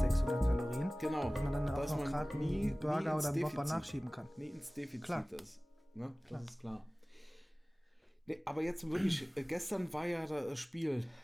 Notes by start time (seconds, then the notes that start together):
Already playing: C#4 D#4 G#4 A#4 D#5
0.09 D#1, cabasa
0.27 A#4, darbuka dum, cabasa
0.41 A#1, cabasa
0.59 darbuka tek, cabasa
0.73 darbuka ka, cabasa
0.90 darbuka tek, cabasa
1.04 D#4, cabasa
1.22 G#4, kick, darbuka tek, cabasa
1.36 D#1 D#4, cross-stick, cabasa
1.53 D#5, darbuka tek, cabasa
1.67 C#4, kick, darbuka dum, cabasa
1.85 darbuka tek, cabasa
1.99 darbuka ka, cabasa
2.17 A#4, cabasa
2.30 cross-stick, cabasa
2.48 D#1, cabasa
2.62 D#1, cabasa
2.80 darbuka dum, cabasa
2.94 D#4, cabasa
3.12 G#4, darbuka ka, darbuka tek, cabasa
3.25 D#4, kick, darbuka tek, darbuka dum, cabasa
3.43 D#5, cabasa
3.57 C#4, cabasa
3.75 kick, darbuka ka, cabasa
3.89 kick, cross-stick, cabasa
4.06 A#4, darbuka ka, darbuka tek, cabasa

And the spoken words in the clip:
600 Kalorien. genau. Dass man dann auch noch gerade nie- einen Burger nie oder einen Defizit- nachschieben kann. Nie ins Defizit Klar. ist. Ne? Das ist klar. Nee, aber jetzt wirklich, äh, gestern war ja das Spiel